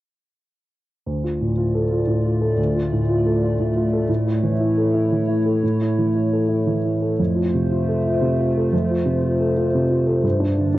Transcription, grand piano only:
1.06 D2
1.24 F4
1.41 A2
1.57 F4
1.75 A4
1.91 F4
2.07 A2
2.25 F4
2.41 A4
2.57 D2
2.75 F4
2.93 A2
3.09 F4
3.26 A4
3.42 F4
3.60 A2
3.76 F4
3.93 A4
4.09 A2
4.26 E4
4.43 E3
4.60 E4
4.77 A4
4.94 E4
5.12 E3
5.28 E4
5.46 A4
5.63 A2
5.81 E4
5.98 E3
6.15 E4
6.33 A4
6.49 E4
6.67 E3
6.85 E4
7.02 A4
7.19 F2
7.36 F4
7.54 C3
7.71 F4
7.88 A4
8.06 F4
8.21 C3
8.39 F4
8.57 A4
8.73 F2
8.90 F4
9.06 C3
9.24 F4
9.40 A4
9.56 F4
9.75 C3
9.90 F4
10.07 A4
10.23 G2
10.40 D4
10.58 D3
10.74 D4

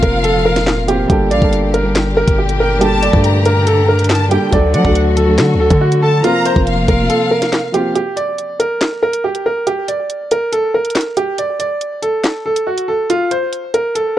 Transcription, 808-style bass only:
0.03 F1
1.10 G1
1.31 A#1
1.42 G1
2.28 G1
3.13 G2
4.53 D2
4.74 F#3
4.85 D2
5.38 D3
5.54 D2
5.70 D3
6.56 F1
6.88 F1

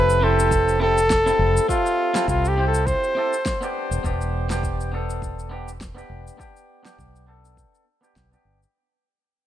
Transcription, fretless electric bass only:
Already playing: F1
1.39 F1
2.28 C2
3.91 E1
4.04 E1
6.10 E1
6.98 B1
8.16 B1
8.45 G1

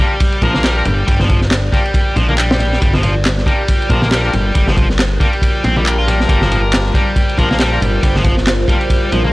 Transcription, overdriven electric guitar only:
0.00 G3
0.42 F3
0.55 A#3
0.64 G3
1.07 G3
1.20 F3
1.29 F3
1.73 G3
2.16 F3
2.28 A#3
2.38 G3
2.81 G3
2.94 F3
3.03 F3
3.47 G3
3.90 F3
4.03 A#3
4.12 G3
4.55 G3
4.67 F3
4.77 F3
5.20 G3
5.64 C4
5.76 G3
5.86 G3
5.98 F4
6.07 G3
6.29 G3
6.42 F3
6.51 F3
6.95 G3
7.38 F3
7.50 A#3
7.60 G3
8.03 G3
8.15 F3
8.24 F3
8.68 G3
9.12 F3
9.24 A#3

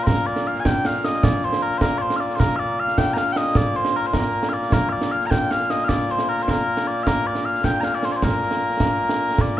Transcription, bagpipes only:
Already playing: A#2 A#3
0.03 A#4 C5
0.26 D5
0.47 F5
0.60 G#5
0.66 G5
0.86 F5
1.05 D#5
1.24 D5
1.44 C5
1.63 A#4
1.78 A#4 C5
1.98 C5 D5
2.16 D5 F5
2.35 C5
2.40 A#4
2.56 D5 F5
2.80 F5
2.98 G5
3.14 A#5
3.18 F5
3.32 G5
3.37 D#5
3.57 D5
3.76 C5
3.96 A#4
4.07 C5
4.14 A#4
4.49 F5
4.53 D5
4.73 A#4
4.89 D5 F5
5.12 F5
5.26 A#5
5.30 G5
5.51 F5
5.70 D#5
5.84 F5
5.89 D5
6.11 C5
6.29 A#4
6.42 C5
6.51 A#4
6.87 D5
7.03 A#4 F5
7.27 D5
7.45 F5
7.65 G5
7.81 F5 A#5
7.95 D5
8.05 C5
8.12 D5
8.16 C5
8.24 A#4
9.41 D5

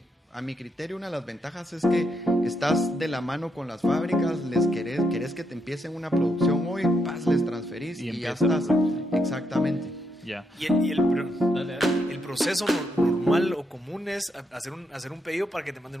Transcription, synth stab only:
1.83 F#3 A#3 C#4 F4
2.26 F#3 A#3 C#4 F4
2.69 F#3 A#3 C#4 F4
3.83 F#3 A#3 C#4 F4
4.12 F3 G#3 C#4 F4
4.55 F3 G#3 C#4 F4
4.97 F3 G#3 C#4 F4
6.12 F3 G#3 C#4 F4
6.40 F3 A#3 C#4 F4
6.83 F3 A#3 C#4 F4
7.26 F3 A#3 C#4 F4
8.40 F3 A#3 C#4 F4
8.69 F#3 A#3 C#4 D#4
9.12 F#3 A#3 C#4 D#4
9.55 F#3 A#3 C#4 D#4
10.69 F#3 A#3 C#4 D#4
10.97 F#3 A#3 C#4 F4
11.40 F#3 A#3 C#4 F4
11.83 F#3 A#3 C#4 F4
12.97 F#3 A#3 C#4 F4
13.26 F3 G#3 C#4 F4

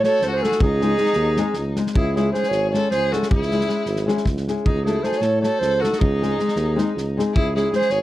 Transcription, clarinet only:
0.05 C#5
0.23 C5
0.33 C5
0.43 A4
0.63 G#4
1.96 G#4
2.16 G#4
2.33 C5
2.49 C#5
2.71 C#5
2.91 C5
3.13 A4
3.30 G#4
4.65 G#4
4.84 G#4
5.03 C5
5.18 C#5
5.41 C#5
5.59 C5
5.82 A4
5.98 G#4
7.36 G#4
7.57 G#4
7.76 C5
7.91 C#5

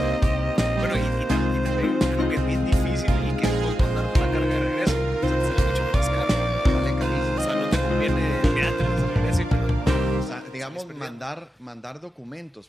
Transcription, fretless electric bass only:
Already playing: C2
0.23 C2
0.58 A#1
0.94 A#1
1.29 C2
2.01 C2
2.37 C2
2.72 C2
3.08 C2
3.44 A#1
3.79 A#1
4.15 C2
4.87 C2
5.23 C2
5.58 C2
5.94 C2
6.30 A#1
6.65 C2
7.72 C2
8.08 C2
8.44 A#1
8.80 A#1
9.15 A#1
9.51 A#1
9.87 C2

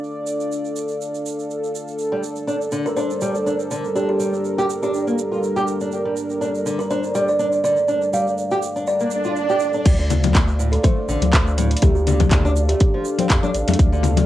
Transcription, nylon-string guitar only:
2.12 G3
2.47 D4
2.72 D3
2.97 D4
3.22 G3
3.46 D4
3.71 D3
3.95 D4
4.20 G3
4.58 G4
4.82 D4
5.07 A#3
5.31 F4
5.56 G4
5.81 D4
6.05 G3
6.41 D4
6.66 D3
6.91 D4
7.15 G3
7.40 D4
7.64 D3
7.88 D4
8.13 G3
8.51 G4
8.76 D4
9.01 A#3
9.25 F4
9.50 G4
9.74 D4
9.99 D3
10.35 A3
10.59 A2
10.84 A3
11.09 D3
11.33 A3
11.57 A2
11.82 A3
12.07 D3
12.45 D4
12.70 A3
12.94 F3
13.19 C4
13.43 D4
13.68 A3
13.92 D3

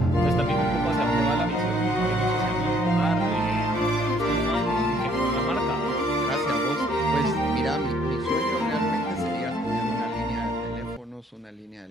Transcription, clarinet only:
0.12 F4
0.58 D4
1.49 D#4
1.95 F#4
2.40 D#4
3.73 F4
4.19 G4
4.65 F4
5.09 G4
5.98 F4
6.45 A#4
6.88 G4
7.34 D#4
7.80 F4
8.25 E4
8.70 D4
9.18 C4
9.65 D4

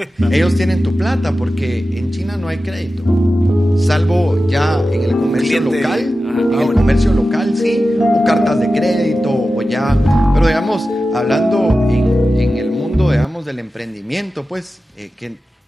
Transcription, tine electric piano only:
0.18 F2 G#3 A#3 C4 D#4 G4
3.05 F2 G#3 A#3 C4 D#4 F4
3.46 F#2 A3 C#4 E4 G#4
4.30 E4 A4
4.55 G#4 C#5
4.71 F#4 B4
4.96 E4 A4
5.10 A#3 C4 E4 G4
6.34 A#3 C4 E4 A#4
6.75 G#3 A#3 D#4
6.79 G4
7.98 G#3 A#3 D#4 G#4
8.22 G#3 A#3 D#4 G4
10.04 A3 C#4 E4 G#5
11.27 A3 C#4 E4 F#4
11.51 A3 C#4 E4 G#4
11.68 A3 C#4 D#4 F#4

